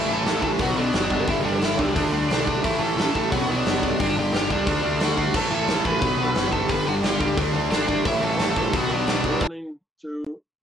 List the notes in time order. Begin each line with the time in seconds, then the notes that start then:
Already playing: E5
0.08 A1 A2 E3 A3 A4
0.13 A5
0.25 A1 A2 E3 A3, snare, open hi-hat
0.42 A1 A2 E3 A3 A4 A5, kick
0.59 B1 B2 F#3 B3 F#4 F#5, kick, open hi-hat
0.76 B1 B2 F#3 B3 D4 D5
0.93 F#1 B2 F#3 B3, snare, open hi-hat
1.10 B2 F#3 B3, kick
1.27 G1 G2 D3 G3 E4 E5, kick, open hi-hat
1.42 G1 G2 D3 G3 D4 C#5
1.46 D5
1.60 G1 G2 D3 G3 E4 E5, snare, open hi-hat
1.77 C#2 G2 D3 G3 D4 D5, kick
1.94 D2 D3 A3 D4, kick, open hi-hat
2.12 D2 D3 A3 D4
2.30 B1 D3 A3 D4 D5, snare, open hi-hat
2.46 D3 A3 D4, kick
2.64 A1 A2 E3 A3 E4 E5, kick, open hi-hat
2.78 A1 A2 E3 A3 A4 A5
2.96 A1 A2 E3 A3, snare, open hi-hat
3.14 A1 A2 E3 A3 A4 A5, kick
3.31 B1 B2 F#3 B3 F#4 F#5, kick, open hi-hat
3.47 B1 B2 F#3 B3 D4
3.51 D5
3.65 F#1 B2 F#3 B3, snare, open hi-hat
3.83 B2 F#3 B3, kick
3.99 G1 G2 D3 G3 D4 D5, kick, open hi-hat
4.17 G1 G2 D3 G3 G4 G5
4.32 G1 G2 D3 G3 G4 G5, snare, open hi-hat
4.50 C#2 G2 D3 G3 D4 D5, kick
4.66 D2 D3 A3 D4, kick, open hi-hat
4.82 D2 D3 A3 D4
5.00 D2 D3 A3 D4 F#4 F#5, snare, open hi-hat
5.16 D3 A3 D4, kick
5.34 A1 A2 E3 A3 A4 A5, kick, crash
5.51 A1 A2 E3 A3 A4
5.55 A5
5.66 A1 A2 E3 A3, snare, open hi-hat
5.85 A1 A2 E3 A3 B4 B5, kick
6.01 B1 B2 F#3 B3, kick, open hi-hat
6.18 B1 B2 F#3 B3
6.35 F#1 B2 F#3 B3, snare, open hi-hat
6.52 B2 F#3 B3 A4 A5, kick
6.68 G1 G2 D3 G3 B4 B5, kick, open hi-hat
6.86 G1 G2 D3 G3 F#4 F#5
7.03 G1 G2 D3 G3 G4 G5, snare, open hi-hat
7.19 C#2 G2 D3 G3, kick
7.37 D2 D3 A3 D4, kick, open hi-hat
7.53 D2 D3 A3 D4
7.71 G#1 D3 A3 D4 D5, snare, open hi-hat
7.87 D3 A3 D4, kick
8.04 A1 A2 E3 A3 E4 E5, kick, open hi-hat
8.21 A1 A2 E3 A3 A4 A5
8.38 A1 A2 E3 A3, snare, open hi-hat
8.55 A#1 A2 E3 A3 A4 A5, kick
8.73 B1 B2 F#3 B3 F#5, kick, open hi-hat
8.77 F#4
8.90 B1 B2 F#3 B3
8.94 D4 D5
9.07 B1 B2 F#3 B3, snare, open hi-hat
9.24 B2 F#3 B3, kick
9.40 G1 G2 D3 G3 D4 D5, kick, open hi-hat